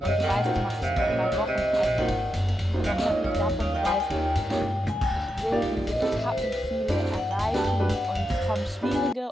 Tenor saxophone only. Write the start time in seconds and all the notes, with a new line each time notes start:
0.07 C3
0.23 D#3
0.82 C3
0.97 C3
1.23 A#2
1.32 G#2
1.47 C3
1.83 C3
1.99 D#3
2.85 C3
3.00 A#2
3.24 A#2
3.60 C#3
3.75 D#3
3.86 F3
4.00 D#3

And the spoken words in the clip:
und du weißt, du machst es über drei Wochen. Also, aber mhm. unabhängig davon, du weißt, ich will diese Etappenziele erreichen und es kommen schwierige